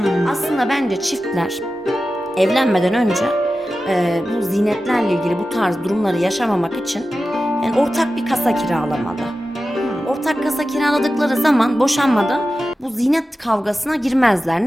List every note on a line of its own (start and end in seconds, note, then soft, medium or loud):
0.00 0.11 F4 medium
0.00 1.28 G4 medium
0.00 0.41 G4 medium
0.04 0.41 D4 medium
0.04 0.41 F4 medium
0.04 0.42 A#4 medium
0.04 0.40 A#4 medium
0.04 0.43 G5 loud
0.42 0.63 D4 soft
0.42 0.63 F4 soft
0.42 1.22 A4 medium
0.42 1.22 F5 medium
0.63 1.02 D4 medium
0.63 1.01 F4 medium
0.63 1.01 G4 medium
1.02 1.23 D4 soft
1.02 1.24 F4 soft
1.24 1.62 D4 medium
1.24 1.62 F4 medium
1.24 1.62 G4 medium
1.24 2.49 A#4 loud
1.24 1.61 A#4 medium
1.62 1.85 D4 soft
1.62 1.85 F4 medium
1.62 1.85 A#4 medium
1.85 2.45 D4 medium
1.85 2.43 D4 medium
1.85 2.45 F4 medium
1.85 2.44 G4 medium
1.85 2.43 A#4 medium
1.85 2.48 A#4 medium
2.45 2.83 D#4 medium
2.45 2.84 F4 medium
2.45 2.83 A#4 medium
2.45 3.71 C5 loud
2.45 2.83 C5 medium
2.49 3.04 A#4 medium
2.49 3.10 D#5 loud
2.84 3.06 D#4 soft
2.84 3.07 F4 soft
2.84 3.07 C5 soft
3.07 3.45 D#4 medium
3.07 3.44 F4 medium
3.07 3.65 F4 medium
3.07 3.45 A#4 medium
3.07 3.43 C5 medium
3.07 3.71 D5 loud
3.44 3.67 D#4 soft
3.44 3.68 F4 medium
3.44 3.67 C5 medium
3.67 4.06 D4 medium
3.67 4.05 F4 medium
3.67 4.64 F4 medium
3.67 4.30 A4 medium
3.67 4.05 A4 medium
3.67 4.03 C5 medium
3.73 4.71 C5 medium
4.05 4.26 D4 soft
4.05 4.27 F4 medium
4.05 4.28 C5 medium
4.26 4.89 D4 medium
4.26 4.89 F4 medium
4.26 4.90 G4 medium
4.26 4.88 A4 medium
4.26 4.90 C5 medium
4.70 4.76 C4 medium
4.70 4.77 A4 medium
4.86 5.27 D4 medium
4.86 6.13 F4 medium
4.86 5.27 F4 medium
4.86 5.27 A#4 medium
4.90 6.69 D4 medium
4.90 5.26 C5 medium
4.95 6.07 A#4 medium
5.28 5.50 D4 soft
5.28 5.50 F4 soft
5.28 5.50 C5 medium
5.51 5.88 D4 medium
5.51 5.88 F4 medium
5.51 5.88 A#4 medium
5.51 5.87 C5 medium
5.88 6.11 D4 soft
5.88 6.11 F4 medium
5.88 6.11 C5 medium
6.07 6.72 G4 medium
6.07 6.70 A4 medium
6.12 6.49 D4 medium
6.12 6.50 F4 medium
6.12 6.49 A#4 medium
6.12 6.48 C5 medium
6.50 6.71 D4 soft
6.50 6.71 F4 medium
6.50 6.71 C5 medium
6.71 7.33 D4 medium
6.71 7.28 F4 medium
6.71 7.33 F4 medium
6.71 7.37 A#4 medium
6.71 7.34 C5 medium
7.11 7.67 F3 medium
7.11 7.73 D4 medium
7.33 9.71 A#3 medium
7.33 7.95 D4 medium
7.33 7.93 F4 medium
7.33 7.94 C5 medium
7.73 7.93 A3 medium
7.73 7.95 F4 medium
7.93 8.05 A#3 medium
7.93 8.04 D#4 loud
7.93 8.30 F4 medium
7.93 8.30 A#4 medium
7.93 8.29 C5 medium
8.30 8.54 F3 medium
8.30 8.53 D4 soft
8.30 8.55 D4 medium
8.30 8.54 F4 soft
8.30 8.53 C5 medium
8.54 8.90 F3 medium
8.54 8.93 C4 medium
8.54 8.92 D4 medium
8.54 8.92 F4 medium
8.54 8.92 A#4 medium
8.54 8.91 C5 medium
8.92 9.00 C3 medium
8.92 8.99 A3 medium
8.92 9.75 D4 soft
8.92 9.74 F4 soft
8.92 9.76 C5 medium
9.17 9.27 D3 medium
9.17 9.28 A#3 medium
9.55 11.32 G3 medium
9.55 11.32 C4 medium
9.75 10.38 D4 medium
9.75 10.37 D4 medium
9.75 10.37 G4 medium
9.75 10.36 A#4 medium
9.75 10.38 D5 medium
10.36 10.99 C4 medium
10.36 10.74 D4 medium
10.36 10.74 G4 medium
10.36 10.74 A#4 medium
10.36 10.73 D5 medium
10.74 10.96 D4 soft
10.74 10.96 G4 medium
10.74 10.96 D5 medium
10.96 11.36 A#3 medium
10.96 11.35 D4 medium
10.96 11.35 G4 medium
10.96 11.34 A#4 medium
10.96 11.34 D5 medium
11.35 12.16 D4 medium
11.35 12.20 D4 soft
11.35 12.19 G4 medium
11.35 12.19 D5 medium
11.96 12.54 F3 medium
11.96 12.59 D4 loud
12.19 12.73 F4 medium
12.19 12.73 D5 medium
12.19 12.73 F5 medium
12.59 12.73 A3 medium
12.59 12.73 F4 loud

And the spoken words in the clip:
Aslında bence çiftler evlenmeden önce e, bu zinetlerle ilgili bu tarz durumları yaşamamak için yani ortak bir kasa kiralamalı. Ortak kasa kiraladıkları zaman boşanmada bu zinet kavgasına girmezler.